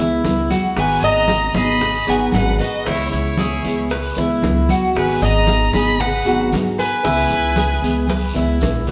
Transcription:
Already playing: C#2 B3 E4
0.00 E3 G#3 E4
0.23 C#2 E3 G#3 B3 E4, high bongo, low bongo, high conga, short guiro, maracas
0.50 F#4, high bongo, high conga, short guiro, maracas
0.76 G#1 D#3 F#3 B3 D#4 G#4 B4 G#5, high bongo, high conga, long guiro, maracas
1.02 G#1 D#5 A#5, high bongo, high conga
1.28 F#3 B3 D#4, high bongo, high conga, short guiro, maracas
1.54 G#1 F#3 B3 D#4 G#4 D#5 B5, high conga, low conga, short guiro, maracas
1.81 muted steel-string acoustic guitar stroke, high bongo, high conga, low conga, long guiro, maracas
2.06 G#1 F#3 B3 D#4 F#4 G#4 B4 G#5, high bongo, high conga, maracas
2.32 G#1 F#3 B3 D#4 B4 F#5, high bongo, low bongo, high conga, short guiro, maracas
2.36 G#4
2.59 F#4 B4 D#5, high bongo, high conga, short guiro, maracas
2.85 C#2 C#3 E3 G#3 B3 E4 C#5, high bongo, high conga, long guiro, maracas
3.11 C#2 E4 C#5, high bongo, high conga, maracas
3.38 E3 G#3 B3 E4 G#4, high bongo, high conga, short guiro, maracas
3.64 C#2 E3 G#3 B3 E4, high conga, short guiro, maracas
3.90 B4, muted steel-string acoustic guitar stroke, high bongo, high conga, long guiro, maracas
4.17 C#2 E3 G#3 B3 E4, high bongo, high conga, maracas
4.43 C#2 E3 G#3 B3 E4, high bongo, low bongo, high conga, short guiro, maracas
4.69 F#4, high bongo, high conga, short guiro, maracas
4.94 G#1 D#3 F#3 B3 D#4 G#4 B4, high bongo, high conga, long guiro, maracas
4.98 G#5
5.21 G#1 D#5 A#5, high bongo, high conga, maracas
5.47 F#3 B3 D#4 G#4, high bongo, high conga, short guiro, maracas
5.73 G#1 F#3 B3 D#4 G#4 D#5 B5, high conga, low conga, short guiro, maracas
5.98 B4 F#5, muted steel-string acoustic guitar stroke, high bongo, high conga, low conga, long guiro, maracas
6.25 G#1 F#3 B3 D#4 F#4 G#4, high bongo, high conga
6.52 G#2 F#3 B3 D#4 G#4, high bongo, low bongo, high conga, short guiro, maracas
6.78 B4 G#5, high bongo, high conga, short guiro, maracas
7.04 C#2 C#3 E3 G#3 B3 E4, high bongo, high conga, long guiro, maracas
7.30 C#2, high bongo, high conga, maracas
7.56 E3 G#3 B3 E4 G#4, high bongo, high conga, short guiro, maracas
7.82 C#2 E3 G#3 B3 E4, high conga, short guiro, maracas
8.08 B4, muted steel-string acoustic guitar stroke, high bongo, high conga, long guiro, maracas
8.34 C#2 E3 G#3 B3 E4, high bongo, maracas
8.59 A#1 E3 G#3 B3 E4, high bongo, low bongo, short guiro, maracas
8.87 low conga, short guiro, maracas

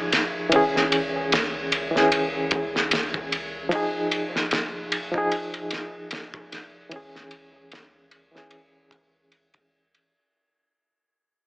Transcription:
Already playing: F1 F3 D#4 G#4
0.12 snare, ride
0.49 C#2 E3 C#4, kick, ride
0.56 G#4
0.76 snare
0.92 ride
1.32 snare, ride
1.72 ride
1.91 E3 C#4
1.96 G#4, snare
2.12 ride
2.51 kick, ride
2.76 snare
2.91 snare, ride
3.14 kick
3.32 ride
3.69 F1 F3 D#4, kick, ride
3.75 G#4
4.12 ride
4.36 snare
4.51 snare, ride
4.92 ride
5.11 F3 D#4, kick
5.18 G#4
5.32 ride
5.54 ride
5.71 snare, ride
6.11 snare, ride
6.34 kick
6.52 snare, ride
6.89 C#2 E3 C#4, kick, ride
6.96 G#4
7.16 snare
7.31 ride
7.72 snare, ride
8.11 ride
8.31 E3 C#4
8.36 G#4, snare
8.51 ride
8.91 kick, ride
9.32 ride
9.54 kick, ride
9.95 G#1, ride

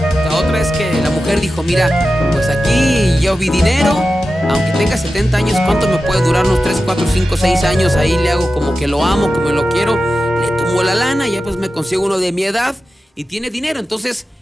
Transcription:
0.02 D#5
0.11 C#2 D#3 D#5, ride
0.30 D#3 D#5, muted upright bass stroke, snare, ride
0.42 D#2 A#3 C#4 F4 B4
0.61 kick
0.74 F2, hi-hat pedal, ride
0.93 A#2 C#4 F4 B4, snare, ride
1.05 C#2, hi-hat pedal, ride
1.25 F3 A#3 D#4 G#4, snare, ride
1.36 D#2, ride
1.56 ride
1.68 B1 C#3, hi-hat pedal, ride
1.72 C#5
1.88 F3 F5, ride
2.00 A#1 D#3, ride
2.05 D#5
2.20 E3 G#3 C#4 F4
2.32 G#1 C#3 C#5, ride
2.64 A#1 F3 A#3 D#4 G#4, hi-hat pedal, ride
2.84 ride
2.96 B1, ride
3.16 snare
3.27 C#2, ride
3.48 F#3 B3 E4 G#4
3.58 D#2 E3 E5, hi-hat pedal, ride
3.78 E3 G#3 A#3 D#4 F#4 G#5, snare
3.90 E2 F#3, ride
3.95 F#5
4.22 F#2 E3 E5, ride
4.43 F#3 B3 E4 G#4
4.54 G#2, hi-hat pedal, ride
4.73 F#3 B3 E4 G#4, snare, ride
4.86 C#2, hi-hat pedal, ride
5.05 snare, ride
5.17 B1, ride
5.38 F#3 B3 E4 G#4
5.49 D#2 F#3, hi-hat pedal, ride
5.53 F#5
5.68 D#3 F#3 B3 E4 A#4 D#5, kick
5.81 C#2, ride
6.02 C#3 C#5
6.13 B1 B2 B4, ride
6.44 A#1, hi-hat pedal, ride
6.64 F#3 B3 E4 G#4, muted upright bass stroke, snare
6.76 G#1, hi-hat pedal
6.87 snare
6.97 E3 A#3 D#4 F#4, snare
7.08 F#1, kick, crash
7.40 F#3 F#5, closed hi-hat
7.60 D#3 D#5, snare, open hi-hat
7.73 F1 C#3 C#5, open hi-hat
7.92 A#3 D#4 G#4 B4
8.06 C#2 B2 B4, open hi-hat
8.40 closed hi-hat
8.61 F#3 B3 E4 G#4, open hi-hat
8.75 closed hi-hat
8.87 snare
8.97 D#2 D#3 G#3 C#4 F#4 A#4, snare, open hi-hat
9.06 D#3
9.11 D#2 A#2 A#3 A#4, kick, crash
9.19 F#4
9.25 A#4
9.51 C#5
9.59 F#5
9.67 A#5
9.75 D#6
9.85 G#6
9.96 C#7

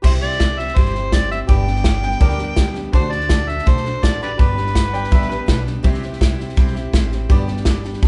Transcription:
0.02 C2 C3 G3 C4 E4 G4 C5 E5, kick, snare, crash
0.21 C4 E4 G4 D5, snare
0.32 snare
0.40 G3 C4 E4 G4, kick, snare, hi-hat pedal
0.58 C4 E4 G4 E5, snare
0.68 snare
0.76 G1 C3 G3 C4 E4 G4 C5, kick, snare
0.85 snare
0.95 C4 E4 G4, snare
1.12 G3 C4 E4 G4 D5, kick, snare, hi-hat pedal
1.31 C4 E4 G4 E5, snare
1.47 G1 G2 D3 G3 B3 D4 G4 B4 D5 G5, kick, snare
1.66 G3 B3 D4 G4, snare
1.76 snare
1.84 G3 B3 D4 G4, kick, snare, hi-hat pedal
2.02 G3 B3 D4 G4 G5, snare
2.11 snare
2.20 D2 G2 D3 G3 B3 D4 G4 A#4 D5, kick, snare
2.29 snare
2.38 B3 D4 G4, snare
2.42 G3
2.56 G3 B3 D4 G4, kick, snare, hi-hat pedal
2.74 G3 B3 D4 G4, snare
2.92 D2 D3 A3 D4 F#4 A4 C5 D5, kick, snare
3.11 D4 F#4 A4 D5, snare
3.20 snare
3.29 A3 D4 F#4 A4, kick, snare, hi-hat pedal
3.47 D4 F#4 A4 E5, snare
3.58 snare
3.66 B1 D3 A3 D4 F#4 A4 C5, kick, snare
3.77 snare
3.85 D4 F#4 A4, snare
4.02 A1 A3 D4 F#4 A4 D5, kick, snare, hi-hat pedal
4.21 D4 F#4 G4 A4 B4 D5, snare
4.37 G1 G2 D3 G3 B3 D4 G4 B4 D5, kick, snare
4.56 G3 B3 D4 G4, snare
4.66 snare
4.75 G3 B3 D4 G4, kick, snare, hi-hat pedal
4.89 F#5
4.93 G3 B3 D4 G4 D5 G5, snare
5.04 snare
5.11 A1 G2 D3 G3 B3 D4 G4 B4 E5, kick, snare
5.21 snare
5.29 G3 B3 D4 G4 B4, snare
5.46 B1 G3 B3 D4 G4, kick, snare, hi-hat pedal
5.65 G3 B3 D4 G4, snare
5.83 C2 C3 G3 C4 E4 G4 E5, kick, snare
5.94 snare
6.02 C4 E4 G4, snare
6.12 snare
6.20 C2 G3 C4 E4 G4, kick, snare, hi-hat pedal
6.38 C4 E4 G4, snare
6.49 snare
6.56 B1 C3 G3 C4 E4 G4, kick, snare
6.67 snare
6.74 C4 E4 G4, snare
6.93 A1 G3 C4 E4 G4, kick, snare, hi-hat pedal
7.11 C4 E4 G4, snare
7.29 G1 G2 D3 G3 B3 D4 G4 B4 D5, kick, snare
7.47 G3 B3 D4 G4, snare
7.57 snare
7.65 G3 B3 D4 G4, kick, snare, hi-hat pedal
7.84 G3 B3 D4 G4, snare
7.93 snare
8.02 A1 G2 D3 G3 B3 D4 G4, kick, snare

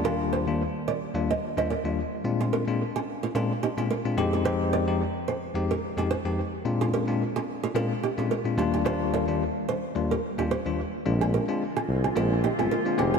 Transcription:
0.05 D#2 G3 A#3 D4 F4 G4 A#4
0.33 G#4 C5
0.47 D#2 G3 A#3 D4 F4
0.88 A#4 D5
1.15 D#2 G3 A#3 D4 F4
1.31 C5 D#5
1.57 D#2 G3 A#3 D4 F4 C5 D#5
1.70 A#4 D5
1.85 D#2 G3 A#3 D4 F4
2.24 A#2 G#3 C4 D4 F4
2.41 F4 G#4
2.53 G4 A#4
2.67 A#2 G#3 C4 D4 F4
2.96 F4 G#4
3.23 F4 G#4
3.35 A#2 G#3 C4 D4 F4 A#4
3.63 D#4 G4
3.77 A#2 G#3 C4 D4 F4 G#4
3.90 F4 A#4
4.05 A#2 G#3 C4 D4 F4
4.17 F2 G#3 C4 D#4 F4 G4 G#4
4.33 F4 G#4
4.45 F2 G#3 C4 D#4 G4 G#4 C5
4.73 A#4 D5
4.87 F2 G#3 C4 D#4 G4
5.28 G#4 C5
5.55 F2 G#3 C4 D#4 G4
5.71 G4 A#4
5.97 F2 G#3 C4 D#4 F4 G4 G#4
6.11 G#4 C5
6.25 F2 G#3 C4 D#4 G4
6.65 A#2 G#3 C4 D4 F4
6.81 F4 G#4
6.93 G4 A#4
7.07 A#2 G#3 C4 D4 F4
7.36 F4 G#4
7.63 F4 G#4
7.75 A#2 G#3 C4 D4 F4 A#4
8.03 D#4 G4
8.18 A#2 G#3 C4 D4 F4 G#4
8.31 F4 A#4
8.45 A#2 G#3 C4 D4 F4
8.57 D#2 G3 A#3 D4 D#4 F4 G4
8.74 D#4 G4
8.85 D#2 G3 A#3 D4 F4 G4 C5
9.14 A#4 D5
9.28 D#2 G3 A#3 D4 F4
9.69 G#4 C5
9.95 D#2 G3 A#3 D4 F4
10.11 G4 A#4
10.38 D#2 G3 A#3 D4 D#4 F4 G4
10.51 G4 C5
10.66 D#2 G3 A#3 D4 F4
11.05 A#1 D3 F3 G#3 A#3 C4 D4 F4
11.21 F4 G#4
11.34 G4 A#4
11.48 G#3 C4 D4 F4
11.77 F4 G#4
11.88 C2
12.04 F4 G#4
12.16 A#1 G#3 C4 D4 F4 A#4
12.44 D#4 G4
12.58 G1 G#3 C4 D4 F4 G#4
12.71 F4 A#4
12.86 G#3 C4 D4 F4
12.98 F1 G#3 C4 D#4 F4 G4 G#4
13.14 F4 G#4

